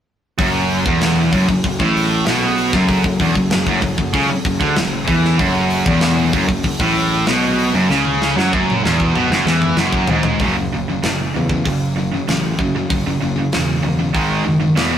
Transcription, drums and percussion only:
0.39 kick, open hi-hat
0.70 open hi-hat
0.86 kick
1.01 snare, open hi-hat
1.33 kick, open hi-hat
1.49 kick
1.64 kick, open hi-hat
1.80 kick
1.97 open hi-hat
2.26 snare, open hi-hat
2.57 open hi-hat
2.73 kick, snare
2.88 kick, open hi-hat
3.04 kick
3.20 kick, open hi-hat
3.35 kick
3.50 snare, open hi-hat
3.67 kick
3.81 kick, open hi-hat
3.98 kick
4.13 kick, open hi-hat
4.45 kick, open hi-hat
4.61 kick
4.76 snare, open hi-hat
5.08 kick, open hi-hat
5.25 snare
5.39 kick, open hi-hat
5.70 open hi-hat
5.86 kick
6.01 snare, open hi-hat
6.33 kick, open hi-hat
6.49 kick
6.63 kick, open hi-hat
6.80 kick
6.96 open hi-hat
7.27 snare, open hi-hat
7.59 open hi-hat
7.91 snare
8.05 high tom
8.22 snare
8.39 snare
8.53 kick
8.70 mid tom
8.85 snare
9.00 kick
9.16 mid tom
9.32 snare
9.47 snare
9.62 mid tom
9.77 snare
9.93 kick
10.07 floor tom
10.23 floor tom
10.39 kick, open hi-hat
11.03 snare, open hi-hat
11.49 kick
11.65 kick, open hi-hat
12.28 snare, open hi-hat
12.59 kick
12.90 kick, open hi-hat
13.52 snare, open hi-hat
14.14 kick, open hi-hat
14.77 snare, open hi-hat

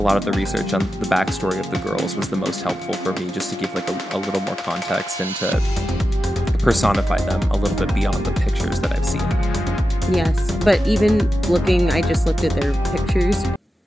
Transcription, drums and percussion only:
0.10 open hi-hat
0.22 closed hi-hat
0.33 kick, snare, closed hi-hat
0.45 cross-stick, closed hi-hat
0.57 open hi-hat
0.69 closed hi-hat
0.80 kick, snare, closed hi-hat
0.93 closed hi-hat
1.04 open hi-hat
1.16 closed hi-hat
1.28 kick, cross-stick, snare, closed hi-hat
1.40 closed hi-hat
1.51 open hi-hat
1.63 closed hi-hat
1.75 kick, snare, closed hi-hat
1.87 closed hi-hat
1.98 snare, open hi-hat
2.11 closed hi-hat
2.22 kick, snare, closed hi-hat
2.34 closed hi-hat
2.46 snare, open hi-hat
2.58 closed hi-hat
2.69 kick, snare, closed hi-hat
2.82 closed hi-hat
2.93 snare, open hi-hat
3.05 closed hi-hat
3.17 kick, snare, closed hi-hat
3.29 closed hi-hat
3.40 snare, open hi-hat
3.52 closed hi-hat
3.64 kick, snare, closed hi-hat
3.76 snare, closed hi-hat
3.87 snare, open hi-hat
4.00 snare, closed hi-hat
4.11 kick, snare, closed hi-hat
4.23 snare, closed hi-hat
4.35 snare, open hi-hat
4.47 snare, closed hi-hat
4.58 kick, snare, closed hi-hat
4.64 snare
4.71 snare, closed hi-hat
4.76 snare
4.82 snare, open hi-hat
4.88 snare
4.94 snare, closed hi-hat
5.00 snare
5.53 kick, closed hi-hat, crash
5.65 closed hi-hat
5.76 open hi-hat
5.89 closed hi-hat
6.00 kick, closed hi-hat
6.12 closed hi-hat
6.24 cross-stick, open hi-hat
6.36 closed hi-hat
6.47 kick, closed hi-hat
6.60 closed hi-hat
6.71 open hi-hat
6.83 closed hi-hat
6.95 kick, snare, closed hi-hat
7.07 cross-stick, closed hi-hat
7.18 open hi-hat
7.30 closed hi-hat
7.42 kick, closed hi-hat
7.54 closed hi-hat
7.65 open hi-hat
7.78 closed hi-hat
7.89 kick, cross-stick, closed hi-hat
8.01 closed hi-hat
8.13 open hi-hat
8.25 closed hi-hat
8.36 kick, closed hi-hat
8.49 closed hi-hat
8.60 open hi-hat
8.72 cross-stick, closed hi-hat
8.84 kick, snare, closed hi-hat
8.96 closed hi-hat
9.07 open hi-hat
9.19 closed hi-hat
9.31 kick, closed hi-hat
9.43 closed hi-hat
9.54 cross-stick, open hi-hat
9.67 closed hi-hat
9.78 kick, closed hi-hat
9.90 closed hi-hat
10.02 open hi-hat
10.14 closed hi-hat
10.25 kick, closed hi-hat
10.38 cross-stick, closed hi-hat
10.49 open hi-hat
10.61 closed hi-hat
10.72 kick, snare, closed hi-hat
10.85 closed hi-hat
10.96 open hi-hat
11.08 closed hi-hat
11.20 kick, cross-stick, closed hi-hat
11.32 closed hi-hat
11.43 open hi-hat
11.56 closed hi-hat
11.67 kick, closed hi-hat
11.79 closed hi-hat
11.91 open hi-hat
12.03 cross-stick, closed hi-hat
12.14 kick, closed hi-hat
12.27 closed hi-hat
12.38 open hi-hat
12.50 closed hi-hat
12.61 kick, snare, closed hi-hat
12.74 closed hi-hat
12.85 cross-stick, open hi-hat
12.97 closed hi-hat
13.09 kick, closed hi-hat
13.21 closed hi-hat
13.32 open hi-hat
13.45 closed hi-hat

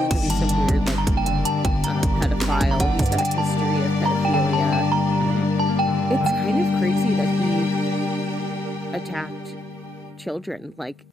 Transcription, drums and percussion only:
0.11 kick, closed hi-hat, crash
0.30 closed hi-hat
0.49 closed hi-hat
0.68 kick, closed hi-hat
0.88 snare, clap, closed hi-hat
1.07 kick, closed hi-hat
1.26 closed hi-hat
1.45 closed hi-hat
1.65 kick, closed hi-hat
1.84 closed hi-hat
2.03 kick, closed hi-hat
2.22 kick, closed hi-hat
2.41 snare, clap, closed hi-hat
2.61 kick, closed hi-hat
2.80 kick, closed hi-hat
2.99 kick, closed hi-hat
3.06 closed hi-hat
3.12 closed hi-hat
3.18 closed hi-hat
3.25 closed hi-hat
3.31 closed hi-hat

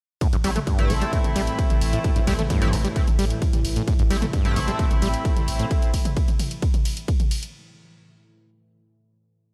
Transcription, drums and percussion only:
0.21 kick, closed hi-hat, ride
0.33 closed hi-hat, ride
0.44 open hi-hat, ride
0.56 closed hi-hat, mid tom, ride
0.67 kick, closed hi-hat, ride
0.79 closed hi-hat, mid tom, ride
0.90 open hi-hat, mid tom, ride
1.02 closed hi-hat, ride
1.13 kick, closed hi-hat, ride
1.24 closed hi-hat, mid tom, ride
1.36 open hi-hat, ride
1.47 closed hi-hat, ride
1.59 kick, closed hi-hat, ride
1.70 closed hi-hat, mid tom, ride
1.81 open hi-hat, ride
1.93 closed hi-hat, ride
2.04 kick, closed hi-hat, ride
2.16 closed hi-hat, ride
2.27 kick, open hi-hat, ride
2.39 closed hi-hat, mid tom, ride
2.50 kick, closed hi-hat, ride
2.62 closed hi-hat, mid tom, ride
2.73 open hi-hat, mid tom, ride
2.85 closed hi-hat, ride
2.96 kick, closed hi-hat, ride
3.08 closed hi-hat, mid tom, ride
3.19 open hi-hat, ride
3.30 closed hi-hat, ride
3.42 kick, closed hi-hat, ride
3.53 closed hi-hat, mid tom, ride
3.65 open hi-hat, ride
3.76 closed hi-hat, ride
3.88 kick, closed hi-hat, ride
3.99 closed hi-hat, ride
4.10 open hi-hat, ride
4.22 closed hi-hat, mid tom, ride
4.33 kick, closed hi-hat, ride
4.45 closed hi-hat, mid tom, ride
4.56 open hi-hat, mid tom, ride
4.68 closed hi-hat, ride
4.79 kick, closed hi-hat, ride
4.91 closed hi-hat, mid tom, ride
5.02 open hi-hat, ride
5.14 closed hi-hat, ride
5.25 kick, closed hi-hat, ride
5.37 closed hi-hat, mid tom, ride
5.48 open hi-hat, ride
5.59 closed hi-hat, ride
5.71 kick, closed hi-hat, ride
5.82 closed hi-hat, ride
5.94 kick, open hi-hat, ride
6.05 closed hi-hat, mid tom, ride
6.17 kick, closed hi-hat, ride
6.28 closed hi-hat, mid tom, ride
6.39 open hi-hat, mid tom, ride
6.51 closed hi-hat, ride
6.62 kick, closed hi-hat, ride
6.74 closed hi-hat, mid tom, ride
6.85 open hi-hat, ride
6.97 closed hi-hat, ride
7.08 kick, closed hi-hat, ride
7.20 closed hi-hat, mid tom, ride
7.31 open hi-hat, ride
7.43 closed hi-hat, ride

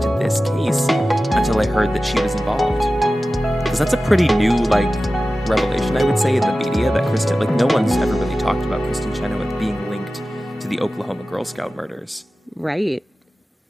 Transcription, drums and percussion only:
0.36 closed hi-hat
0.46 closed hi-hat
0.78 closed hi-hat
0.89 snare
1.10 cross-stick, closed hi-hat
1.17 closed hi-hat
1.24 closed hi-hat
1.32 closed hi-hat
1.53 closed hi-hat
1.63 closed hi-hat
2.06 closed hi-hat
2.17 snare
2.38 closed hi-hat
2.59 closed hi-hat
3.02 closed hi-hat
3.23 closed hi-hat
3.34 closed hi-hat
3.66 snare
3.76 closed hi-hat
3.87 closed hi-hat
4.19 closed hi-hat
4.29 snare
4.51 closed hi-hat
4.58 closed hi-hat
4.65 closed hi-hat
4.72 closed hi-hat
4.93 closed hi-hat
5.04 closed hi-hat
5.46 closed hi-hat
5.57 snare
5.78 closed hi-hat
6.00 closed hi-hat
6.42 closed hi-hat
6.63 closed hi-hat
6.74 closed hi-hat
7.16 closed hi-hat
7.27 closed hi-hat
7.59 closed hi-hat
7.70 snare
7.91 crash

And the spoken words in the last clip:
to this case until I heard that she was involved. Because that's a pretty new, like, revelation, I would say, in the media that Kristin, like, no one's ever really talked about Kristin Chenoweth being linked to the Oklahoma Girl Scout murders. Right.